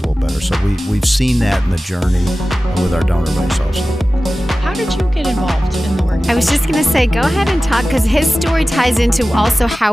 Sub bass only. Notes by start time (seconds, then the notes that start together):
0.04 A1
0.42 A1
0.91 A1
1.28 A1
1.65 E2
2.02 G1
2.40 G1
2.89 G1
3.26 G1
3.64 D2
4.01 G1
4.38 G1
4.88 G1
5.25 G1
5.62 D2
5.99 D2
6.37 D2
6.86 D2
7.23 D2
7.60 A1
7.97 D2
8.35 D2
8.84 D2
9.21 D2
9.59 C2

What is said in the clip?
a little better. So we we've seen that in the journey uh, with our donor base also How did you get involved in the organization? I was just going to say, go ahead and talk because his story ties into also how